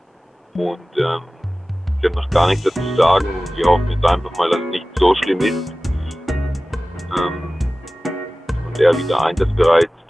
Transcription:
0.55 high tom
0.99 mid tom
1.44 mid tom
1.69 mid tom
1.87 floor tom
2.14 floor tom
2.32 G#1, kick, crash, low conga
2.58 closed hi-hat
2.76 B1 B3 F#4 G#4 D#5, closed hi-hat, low conga
3.02 G#1, closed hi-hat
3.20 F#1, kick, cross-stick, closed hi-hat
3.46 closed hi-hat, high conga
3.64 G#1 B3 F#4 G#4 D#5, closed hi-hat, high conga
3.90 muted clean electric guitar stroke
4.08 kick, closed hi-hat, low conga
4.35 closed hi-hat
4.52 B3 F4 G#4 C#5, closed hi-hat
4.97 kick, cross-stick, closed hi-hat, high conga
5.22 muted clean electric guitar stroke, closed hi-hat
5.40 B3 F4 G#4 C#5, open hi-hat, high conga
5.67 closed hi-hat, high conga
5.84 D#2, kick, closed hi-hat, low conga
6.11 closed hi-hat
6.28 C#2 C#4 F#4 A#4 D#5, closed hi-hat, low conga
6.55 D#2, closed hi-hat
6.73 F2, kick, cross-stick, closed hi-hat
6.98 closed hi-hat, high conga
7.16 D#2 C#4 F#4 A#4 D#5, closed hi-hat, high conga
7.43 muted clean electric guitar stroke
7.61 kick, closed hi-hat, low conga
7.88 closed hi-hat
8.05 C#4 F#4 A#4 D#5, closed hi-hat
8.49 A#1, kick, cross-stick, closed hi-hat, high conga
8.75 muted clean electric guitar stroke, closed hi-hat
8.93 C#4 F#4 A#4 D#5, open hi-hat, high conga
9.19 closed hi-hat, high conga
9.37 G#1, kick, closed hi-hat, low conga
9.64 closed hi-hat

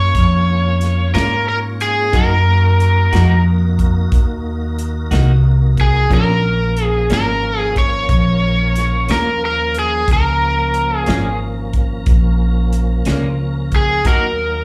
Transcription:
Already playing: F#2 A#3 C#4 F4 C#5
0.15 F2, kick, snare, closed hi-hat
0.81 snare, closed hi-hat
1.14 G#2 A#2 A#3 C#4 F4 A#4, snare, closed hi-hat
1.49 A#4
1.80 G#4, closed hi-hat
2.12 F#2 D#3 A#3 D#4 F#4 A#4, kick, closed hi-hat
2.80 closed hi-hat
3.13 F2 D#3 A#3 D#4 F#4, snare, closed hi-hat
3.79 kick, closed hi-hat
4.12 D#2, kick, closed hi-hat
4.79 closed hi-hat
5.11 C2 D#3 A#3 D#4 F#4, snare, closed hi-hat
5.77 G#4, kick, closed hi-hat
6.10 A#1 A#2 F3 F#3 A#3 B3 C#4 D4 A#4, kick, closed hi-hat
6.14 A#4
6.43 F3 A#3 C#4 A#4
6.77 closed hi-hat
6.85 G#4
7.10 G#1 A#2 F3 A#3 C#4 A#4, snare, closed hi-hat
7.59 G#4
7.76 C#5, kick, closed hi-hat
8.09 A#1, kick, closed hi-hat
8.76 snare, closed hi-hat
9.09 D#2 A#2 F3 A#3 C#4 A#4, snare, closed hi-hat
9.46 A#4
9.74 closed hi-hat
9.79 G#4
10.08 C#2 F3 A#3 C#4 A#4, kick, closed hi-hat
10.13 A#4
10.74 closed hi-hat
10.98 G#4
11.06 G#1 A#2 F3 A#3 C#4, snare, closed hi-hat
11.73 kick, closed hi-hat
12.06 A#1, kick, closed hi-hat
12.73 closed hi-hat
13.05 C#2 A#2 F3 A#3 C#4, snare, closed hi-hat
13.72 kick, closed hi-hat
13.76 G#4
14.05 D#2 D#3 F#3 A#3 D#4 F#4 A#4, kick, closed hi-hat

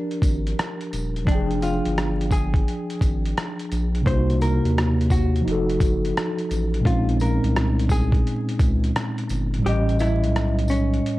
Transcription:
Already playing: F3 D4 G4 A#4
0.11 closed hi-hat
0.22 G#1, kick, closed hi-hat, tambourine
0.47 closed hi-hat
0.59 cross-stick, closed hi-hat
0.81 closed hi-hat
0.93 D#1, closed hi-hat, tambourine
1.16 closed hi-hat
1.25 F1 F3 D4, kick, closed hi-hat
1.32 G#4 G5
1.51 closed hi-hat
1.62 F4, closed hi-hat, tambourine
1.85 G1, closed hi-hat
1.98 cross-stick, closed hi-hat
2.21 closed hi-hat
2.31 G#4, kick, closed hi-hat, tambourine
2.54 kick, closed hi-hat
2.68 closed hi-hat
2.90 closed hi-hat
3.01 G#1, kick, closed hi-hat, tambourine
3.25 closed hi-hat
3.37 cross-stick, closed hi-hat
3.59 closed hi-hat
3.72 A#1, closed hi-hat, tambourine
3.95 closed hi-hat
4.02 C3 A#3
4.06 C2 D4 C5, kick, closed hi-hat
4.12 D#4 F#4
4.30 closed hi-hat
4.41 A#4, closed hi-hat, tambourine
4.65 D#2, closed hi-hat
4.78 cross-stick, closed hi-hat
5.01 closed hi-hat
5.10 F#4, kick, closed hi-hat, tambourine
5.36 closed hi-hat
5.42 F3 D#4
5.46 F1 F#4, closed hi-hat
5.52 A4
5.70 closed hi-hat
5.80 F#1, kick, closed hi-hat, tambourine
6.05 closed hi-hat
6.17 cross-stick, closed hi-hat
6.38 closed hi-hat
6.51 A1, closed hi-hat, tambourine
6.74 closed hi-hat
6.80 A#2 G#3
6.85 A#1 C4 C#4 F4, kick, closed hi-hat
6.90 D#4
7.09 closed hi-hat
7.20 A#4, closed hi-hat, tambourine
7.44 C2, closed hi-hat
7.56 cross-stick, closed hi-hat
7.79 closed hi-hat
7.89 G#4, kick, closed hi-hat, tambourine
8.12 kick, closed hi-hat
8.27 closed hi-hat
8.49 closed hi-hat
8.59 C#2, kick, closed hi-hat, tambourine
8.84 closed hi-hat
8.96 cross-stick, closed hi-hat
9.18 closed hi-hat
9.29 G1, closed hi-hat, tambourine
9.54 closed hi-hat
9.58 A2 G3
9.65 A1 C#4 G4 D#5, closed hi-hat
9.89 closed hi-hat
9.99 E4, cross-stick, closed hi-hat, tambourine
10.23 B1, closed hi-hat
10.36 cross-stick, closed hi-hat
10.59 closed hi-hat
10.68 C#4, closed hi-hat, tambourine
10.94 closed hi-hat
11.06 closed hi-hat

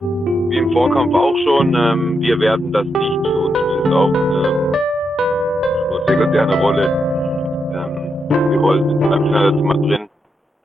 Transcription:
Already playing: G2 F3 B3 G4
0.27 F4
0.56 E4
0.86 D4
1.15 F4
1.60 D3 F3 C4
2.95 G4
3.25 A4
3.55 B4
3.84 D3 F#3 C4 A4
4.15 B4
4.44 C5
4.74 D5
5.19 B4
5.63 C5
6.07 D3 F3 C4 D5
6.52 E5
6.83 C5
8.30 D3 D4 E4 F4 C5
9.01 D3 D4 E4 F4 G4

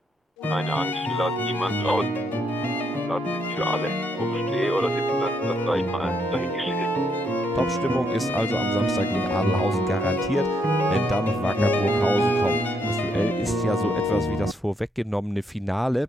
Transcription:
0.38 A#3 F#4 A#4
0.43 D#3 D#5
0.61 F5
0.74 C#3 F#5
0.92 G#5
1.06 B2 F#4 A#5
1.38 A#2 F#5
1.55 G#5
1.68 G#2 D#4 F#5
1.85 F5
2.00 B2 D#5
2.15 C#5
2.28 A#3 D4 F4 G#4 D5
2.32 A#2
2.50 D#5
2.63 B2 F5
2.80 D#5
2.94 D3 F4 D5
3.25 F3 D#5
3.43 F5
3.53 D#3 A#3 D#4 A#4
3.58 F#4 F#5
3.74 D#5
3.86 F#3 F5
4.02 F#5
4.13 C#4 F4 A#4
4.18 A#2 F4 A#4
4.34 B4
4.47 C#3 C#5
4.63 D#5
4.78 B2 G#4 F5
5.09 C#3 C#5
5.26 D#5
5.41 A#2 A#4 C#5
5.58 B4
5.72 F#2 A#4
5.88 G#4
5.97 F2 D#4 F4 C5
6.02 F2 A4 C5
6.20 A#4
6.33 C3 C5
6.49 A#4
6.64 F3 A4
6.95 C#3 A#4
7.12 C5
7.20 C#4 F4 A#4
7.25 A#2 F4 C#5
7.44 A#4
7.56 F2 B4
7.76 C#5
7.83 B3 D#4 F#4
7.87 B2 B4
8.07 C#5
8.18 C#3 D#5
8.38 F5
8.48 B2 D#4 F#5
8.79 A#2 D#5
9.01 F5
9.10 F#2 F#4
9.15 D#5
9.29 C#5
9.40 G#2 B4
9.58 G#4
9.68 C#4 E4 F#4
9.72 F#2 A#4
9.88 B4
10.02 C#3 C#5
10.18 B4
10.33 F#3 G#4 A#4
10.63 D#3 B4
10.80 C#5
10.89 B3 D#4 F#4
10.93 B2 F#4 D#5
11.11 B4
11.25 A#2 C#5
11.44 D#5
11.51 B3 D#4 F4
11.56 G#2 G#4 C#5
11.73 D#5
11.87 A#2 F5
12.03 F#5
12.18 B2 G#5
12.48 A#2 F5
12.65 F#5
12.77 C4 D#4 F4 F5
12.82 A2
12.99 D#5
13.13 F2 D5
13.31 C5
13.40 A#3 D#4 F#4
13.45 A#2 F#4 A#4
13.79 F#2
14.11 D#2 D#4
14.28 F4
14.43 F#2 F#4

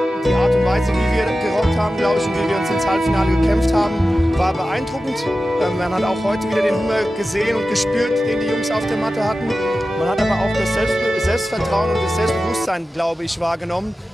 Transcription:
Already playing: E4 G4 B4
0.25 B1 B3 D#4 B4
0.61 B3
0.88 G4
0.94 B3 F#4
1.27 B3 G4
1.58 B4
1.62 E2 E3 E4 A4
1.98 B3 B4
2.16 G4
2.34 E3 F#4
2.44 E4
2.49 F#4
2.70 B3 E4
3.06 B1 E3
3.42 B3
3.80 E3 B3 E4
3.98 F#2
4.17 E2 B3
4.33 D#2 G4
4.45 F#4
4.52 D3 E4 A4
5.07 B4
5.26 D4 F#4 A4
5.61 A4
5.98 A3 A4
6.52 D5
6.69 D4 F#4 A4 C#5
7.05 A4
7.40 G3 D4 B4
8.10 D4 G4 B4
8.48 A4
8.81 D3 G4
9.49 G3 D4 F#4 B4
9.84 G4
10.18 A1 A3 A4 E5
10.54 C#5
10.87 F#4 A4 C#5
11.23 E2
11.57 E2 E3 F#4 B4
11.95 A4
12.27 E4 F#4 A4 C#5

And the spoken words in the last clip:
Die Art und Weise, wie wir gerockt haben, glaube ich, und wie wir uns ins Halbfinale gekämpft haben, war beeindruckend. Ähm, Man hat auch heute wieder den Hunger gesehen und gespürt, den die Jungs auf der Matte hatten. Man hat aber auch das Selbstvertrauen und das Selbstbewusstsein, glaube ich, wahrgenommen,